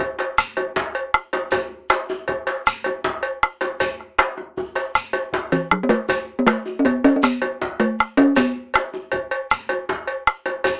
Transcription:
0.00 bombo low, cowbell, djembe bass
0.18 cowbell, djembe slap
0.38 bombo rim, shekere
0.57 bombo rim, cowbell, djembe tone
0.76 bombo rim, bombo low, djembe slap, djembe bass
0.95 cowbell
1.14 bombo rim, djembe slap, shekere
1.33 cowbell, djembe slap, djembe tone
1.51 bombo rim, bombo low, cowbell, djembe bass, shekere
1.89 bombo rim, cowbell, djembe slap, shekere
2.09 djembe tone, shekere
2.28 bombo low, cowbell, djembe slap, djembe bass
2.47 cowbell, djembe slap
2.67 bombo rim, shekere
2.84 bombo rim, cowbell, djembe tone
3.04 bombo rim, bombo low, djembe slap, djembe bass
3.23 cowbell
3.43 bombo rim, djembe slap, shekere
3.61 cowbell, djembe slap, djembe tone
3.80 bombo low, cowbell, djembe slap, djembe bass, shekere
4.00 bombo rim, djembe slap
4.19 bombo rim, cowbell, djembe slap
4.38 djembe slap, djembe tone
4.57 bombo low, djembe bass, shekere
4.75 bombo rim, cowbell, djembe slap, shekere
4.95 bombo rim, shekere
5.13 cowbell, djembe slap, djembe tone, shekere
5.33 bombo low, djembe slap, djembe bass
5.52 talking drum E3, cowbell, djembe slap, shekere
5.71 talking drum F#3, bombo rim
5.83 talking drum B3
5.89 talking drum A3, bombo rim, cowbell, djembe slap, djembe tone
6.09 bombo rim, bombo low, cowbell, djembe bass, shekere
6.39 talking drum B3
6.46 talking drum A3, bombo rim, cowbell, djembe slap, shekere
6.66 djembe tone, shekere
6.79 talking drum C#4
6.85 talking drum B3, bombo low, cowbell, djembe slap, djembe bass
7.04 talking drum C#4, cowbell, djembe slap
7.16 talking drum C#4
7.23 talking drum B3, bombo rim, shekere
7.42 bombo rim, cowbell, djembe tone
7.61 bombo rim, bombo low, djembe slap, djembe bass
7.79 talking drum A3, cowbell
7.99 bombo rim, djembe slap, shekere
8.17 talking drum C#4, cowbell, djembe slap, djembe tone
8.36 talking drum B3, bombo rim, bombo low, cowbell, djembe bass, shekere
8.74 bombo rim, cowbell, djembe slap, shekere
8.94 djembe tone, shekere
9.12 bombo low, cowbell, djembe slap, djembe bass
9.31 cowbell
9.51 bombo rim, shekere
9.69 bombo rim, cowbell, djembe tone
9.89 bombo rim, bombo low, djembe slap, djembe bass
10.07 cowbell
10.27 bombo rim, djembe slap, shekere
10.46 cowbell, djembe slap, djembe tone
10.64 bombo rim, bombo low, cowbell, djembe bass, shekere

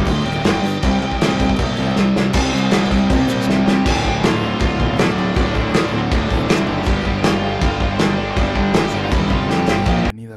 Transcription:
Already playing: distorted electric guitar G2 D3 G3
0.06 picked electric bass D2, distorted electric guitar G2 D3, lead electric guitar C6, kick, crash
0.24 picked electric bass D1, distorted electric guitar G3, lead electric guitar G5, crash
0.29 distorted electric guitar G2 D3
0.44 picked electric bass G1, distorted electric guitar G2 D3 G3, lead electric guitar G5, snare, crash
0.62 picked electric bass G2, distorted electric guitar G2, crash
0.66 distorted electric guitar D3
0.82 picked electric bass C2, distorted electric guitar C3 G3 C4, kick, crash
1.01 picked electric bass C2, distorted electric guitar C3 G3, crash
1.12 kick
1.21 picked electric bass C2, distorted electric guitar C3 G3 C4, snare, crash
1.39 picked electric bass C2, distorted electric guitar C3 G3 C4, kick, crash
1.50 kick
1.59 picked electric bass C2, distorted electric guitar C3 G3, kick, crash
1.77 picked electric bass C2, distorted electric guitar C3 G3 C4, crash
1.96 picked electric bass C2, distorted electric guitar C3 G3 C4, snare
2.16 picked electric bass C2, distorted electric guitar C3 G3, snare
2.33 picked electric bass C2, distorted electric guitar C3 G3 C4, kick, crash
2.52 picked electric bass C2, distorted electric guitar C3 G3 C4, crash
2.71 picked electric bass C2, distorted electric guitar C3 G3 C4, snare, crash
2.90 picked electric bass C2, distorted electric guitar C3 G3 C4, kick, crash
2.94 distorted electric guitar C3
3.10 picked electric bass C2, distorted electric guitar C3 G3 C4, kick, crash
3.27 picked electric bass A#2, distorted electric guitar C3 G3 C4, crash
3.46 picked electric bass C2, distorted electric guitar C3 G3 C4, snare
3.65 picked electric bass C2, distorted electric guitar C3 G3 C4, lead electric guitar G4 G5, snare
3.85 picked electric bass D1, distorted electric guitar D2 A2 D3, kick, crash
4.04 picked electric bass D1, distorted electric guitar D2 A2 D3, kick
4.08 overdriven electric guitar D2 A2
4.21 picked electric bass D1, distorted electric guitar D2 A2 D3, lead electric guitar F5, snare, crash
4.26 lead electric guitar F4
4.42 distorted electric guitar D2 A2 D3
4.59 picked electric bass D1, distorted electric guitar D2 A2 D3, lead electric guitar F4 F5, kick, crash
4.79 picked electric bass D1, distorted electric guitar D2 A2 D3, kick
4.98 picked electric bass D1, distorted electric guitar D2 A2 D3, lead electric guitar D4 D5, snare, crash
5.17 distorted electric guitar D2 A2 D3
5.36 picked electric bass D1, distorted electric guitar D2 A2 D3, lead electric guitar D4 D5, kick, crash
5.54 picked electric bass D1, distorted electric guitar D2 A2 D3, kick
5.73 picked electric bass D1, distorted electric guitar D2 A2 D3, snare, crash
5.92 picked electric bass D1, distorted electric guitar D2 A2 D3, lead electric guitar C4 C5
6.11 picked electric bass D1, distorted electric guitar D2 A2 D3, lead electric guitar D4 D5, kick, crash
6.30 picked electric bass D1, distorted electric guitar D2 A2 D3, kick
6.49 picked electric bass C2, distorted electric guitar D2 A2 D3, snare, crash
6.67 picked electric bass F#1, distorted electric guitar D2 A2 D3, lead electric guitar G4 G5
6.86 picked electric bass G1, distorted electric guitar G2 D3 G3, kick, crash
7.04 picked electric bass G1, distorted electric guitar G2 D3 G3, kick
7.23 picked electric bass G1, distorted electric guitar G2 D3 G3, lead electric guitar F4 F5, snare, crash
7.43 distorted electric guitar G2 D3 G3
7.61 picked electric bass G1, distorted electric guitar G2 D3 G3, lead electric guitar F4 F5, kick, crash
7.80 picked electric bass G1, distorted electric guitar G2 D3 G3, kick
7.95 picked electric bass G1, lead electric guitar C5
7.99 distorted electric guitar G2 D3 G3, lead electric guitar D4 D5, snare, crash
8.17 distorted electric guitar G2 D3 G3
8.31 lead electric guitar C4 C5
8.36 picked electric bass G1, distorted electric guitar G2 D3 G3, lead electric guitar D4 D5, kick, crash
8.54 picked electric bass G1, distorted electric guitar G2 D3 G3, kick
8.73 picked electric bass G1, distorted electric guitar G2 D3 G3, lead electric guitar G4 G5, snare, crash
8.91 picked electric bass G1, distorted electric guitar G2 D3 G3
8.95 lead electric guitar F4 F5
9.10 picked electric bass G1, distorted electric guitar G2 D3 G3, lead electric guitar E4 E5, kick, crash
9.30 picked electric bass G1, distorted electric guitar G2 D3 G3, lead electric guitar F4 F5, kick
9.48 picked electric bass F2, distorted electric guitar G2 D3 G3, lead electric guitar G4 G5, snare
9.67 picked electric bass G1, distorted electric guitar G2 D3 G3, lead electric guitar G4 G5, snare
9.86 picked electric bass A#1, distorted electric guitar A#2 F3 A#3, kick, crash
10.05 picked electric bass A#1, distorted electric guitar A#2 F3 A#3, kick

